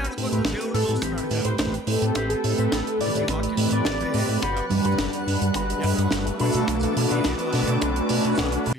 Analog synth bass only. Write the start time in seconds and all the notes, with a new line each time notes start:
0.17 A2
0.32 A2
0.45 A1
0.74 A2
0.88 A2
1.02 A1
1.30 A2
1.45 A2
1.59 A1
1.87 A2
2.02 A2
2.15 A1
2.44 A2
2.58 A2
2.72 A1
3.01 A2
3.15 A2
3.28 A1
3.57 A2
3.71 A2
3.87 A1
4.14 A2
4.28 A2
4.43 G1
4.70 G2
4.85 G2
4.99 G1
5.27 G2
5.41 G2
5.54 G1
5.83 G2
5.98 G2
6.12 G1
6.40 B2
6.54 B2
6.68 B1
6.96 B2
7.11 B2
7.25 B1
7.53 B2
7.68 B2
7.82 B1
8.10 B2
8.25 B2
8.39 B1
8.67 B2